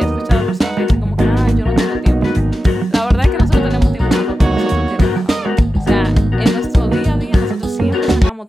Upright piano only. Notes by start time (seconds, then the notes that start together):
Already playing: F#3 A#3 B3 D#4
1.18 F#3 A#3 B3 D#4
1.92 B3 D#4
2.05 F#3 A#3 B3 D#4
3.52 F#3 A#3 B3 C#4
4.27 B3 D#4
4.40 F#3 A#3 B3 D#4
5.86 F#3 A#3 B3 D#4
6.62 B3 D#4
6.74 F#3 A#3 B3 D#4
7.63 B3 G#4
7.79 C#4 A#4
8.09 A#3 F#4